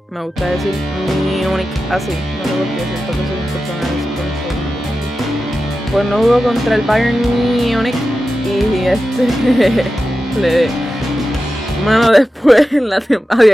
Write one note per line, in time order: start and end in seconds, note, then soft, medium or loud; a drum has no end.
0.37 0.60 D2 medium
0.37 1.06 D3 medium
0.37 1.08 A3 medium
0.37 1.08 D4 loud
0.37 kick loud
0.37 closed hi-hat medium
0.72 0.94 D2 medium
0.72 closed hi-hat medium
1.06 1.29 D2 medium
1.06 2.44 D3 medium
1.06 1.44 A3 medium
1.06 1.41 D4 medium
1.06 snare loud
1.06 closed hi-hat medium
1.41 1.63 D2 medium
1.41 2.10 A3 medium
1.41 2.08 D4 medium
1.41 closed hi-hat medium
1.76 1.98 B1 medium
1.76 kick loud
1.76 closed hi-hat medium
2.09 2.31 D2 medium
2.09 2.44 A3 medium
2.09 2.46 D4 medium
2.09 closed hi-hat medium
2.44 2.66 B2 medium
2.44 3.11 D3 medium
2.44 3.12 A3 medium
2.44 3.14 D4 medium
2.44 snare loud
2.44 closed hi-hat medium
2.79 3.01 B1 medium
2.79 closed hi-hat medium
2.96 closed hi-hat medium
3.12 3.56 D2 medium
3.12 3.80 D3 medium
3.12 3.82 A3 loud
3.12 3.83 D4 loud
3.12 kick loud
3.12 closed hi-hat medium
3.48 closed hi-hat medium
3.65 closed hi-hat medium
3.81 4.04 D2 medium
3.81 4.50 D3 medium
3.81 4.18 A3 medium
3.81 4.15 D4 medium
3.81 snare loud
3.81 closed hi-hat medium
4.16 4.38 D2 medium
4.16 4.87 A3 medium
4.16 4.84 D4 medium
4.16 closed hi-hat medium
4.34 snare soft
4.50 4.72 D2 medium
4.50 kick loud
4.50 closed hi-hat medium
4.84 5.06 D2 medium
4.84 5.21 D4 medium
4.84 closed hi-hat medium
4.88 5.19 A3 medium
5.02 closed hi-hat medium
5.19 5.41 A1 medium
5.19 5.85 D3 medium
5.19 5.86 A3 medium
5.19 5.87 D4 medium
5.19 snare loud
5.19 closed hi-hat medium
5.53 5.74 D2 medium
5.53 kick medium
5.53 closed hi-hat medium
5.71 closed hi-hat medium
5.87 6.09 C2 medium
5.87 6.55 C3 medium
5.87 6.56 G3 medium
5.87 6.58 C4 loud
5.87 kick loud
5.87 closed hi-hat medium
6.22 6.43 C2 medium
6.22 closed hi-hat medium
6.55 6.78 C2 loud
6.55 7.91 C3 medium
6.55 6.92 G3 medium
6.55 6.89 C4 medium
6.55 snare loud
6.55 closed hi-hat medium
6.90 7.12 C2 medium
6.90 7.60 G3 medium
6.90 7.56 C4 medium
6.90 closed hi-hat medium
7.24 7.46 A#1 loud
7.24 kick loud
7.24 closed hi-hat medium
7.58 7.81 C2 medium
7.58 7.92 G3 medium
7.58 7.93 C4 medium
7.58 closed hi-hat medium
7.91 8.14 A#2 medium
7.91 8.59 C3 medium
7.91 8.60 G3 medium
7.91 8.61 C4 medium
7.91 snare loud
7.91 closed hi-hat medium
8.27 8.49 A#1 medium
8.27 closed hi-hat medium
8.44 closed hi-hat medium
8.60 9.04 C2 medium
8.60 9.27 C3 medium
8.60 9.29 G3 medium
8.60 9.30 C4 loud
8.60 kick loud
8.60 closed hi-hat medium
8.95 closed hi-hat medium
9.12 closed hi-hat medium
9.29 9.51 C2 medium
9.29 9.98 C3 medium
9.29 9.65 G3 medium
9.29 9.62 C4 medium
9.29 snare medium
9.29 closed hi-hat medium
9.63 9.85 C2 medium
9.63 10.32 G3 medium
9.63 10.30 C4 medium
9.63 closed hi-hat medium
9.81 snare soft
9.98 10.20 C2 medium
9.98 kick loud
9.98 closed hi-hat medium
10.31 10.54 C2 medium
10.31 10.65 G3 soft
10.31 10.67 C4 medium
10.31 closed hi-hat medium
10.50 closed hi-hat medium
10.65 10.88 G1 medium
10.65 11.32 C3 medium
10.65 11.33 G3 medium
10.65 11.34 C4 medium
10.65 snare medium
11.00 11.34 C2 medium
11.00 snare medium
11.18 snare medium
11.33 11.58 D2 medium
11.33 12.07 D3 medium
11.33 12.07 A3 loud
11.33 12.07 D4 loud
11.33 kick loud
11.33 crash loud
11.68 11.92 D2 loud
11.68 kick medium
11.68 closed hi-hat medium
12.02 12.07 D2 loud
12.02 snare loud
12.02 closed hi-hat medium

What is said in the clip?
Me gusta decir Munich así, no sé por qué, siento que soy un personaje de SpongeBob una cosa así. Pues no jugó contra el Bayern Munich y este le Mano, después en la temporada.